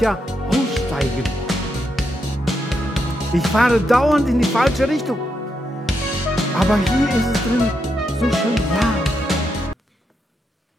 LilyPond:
<<
  \new Staff \with { instrumentName = "Analog polysynth" } { \time 4/4 \key fis \mixolydian \tempo 4 = 123 r1 | r1 | r1 | r16 cis''16 r16 dis''16 r8 cis''8 fis''8 fis''16 r8. e''16 r16 |
r16 dis''16 r16 cis''16 e''16 r8 dis''16 r16 cis''16 r16 cis''16 r4 | }
  \new Staff \with { instrumentName = "Analog synth pad" } { \time 4/4 \key fis \mixolydian << { ais'1 | gis'1 | fis'1 | fis'1 |
gis'1 | } \\ { <cis fis ais fis'>1 | <cis e gis e'>1~ | <cis e gis e'>1 | <cis fis ais e'>1 |
<e gis cis' dis'>1 | } >> }
  \new Staff \with { instrumentName = "FM bass" } { \clef bass \time 4/4 \key fis \mixolydian fis,,8 fis,,8. r16 fis,,8 fis,,8 fis,,8 fis,,8 b,,8 | cis,8 cis,8. r16 cis,8 cis,8 cis,8 dis,8 b,,8 | cis,8 cis,8. r16 cis,8 r2 | fis,,8 fis,,8. r16 fis,,8 fis,,8 fis,,8 gis,,8 b,,8 |
cis,8 cis,8. r16 cis,8 cis,8 cis,8 dis,8 e,,8 | }
  \new DrumStaff \with { instrumentName = "Drums" } \drummode { \time 4/4 hh8 hh8 <hh sn>8 <hh bd>8 <hh bd>8 <hh bd>8 <hc hh sn>8 hh8 | <hh bd>8 hh8 <hh sn>8 <hh bd>8 <hh bd>8 hh8 <hc hh sn>8 hh8 | hh8 hh8 <hh sn>8 <hh bd>8 r4 r4 | <cymc bd>8 hh8 <hh sn>8 <hh bd>8 <hh bd>8 hh8 <hc hh sn>8 hh8 |
hh8 hh8 <hh sn>8 <hho bd>8 <hh bd>8 <hh bd>8 <hc hh sn>8 hh8 | }
>>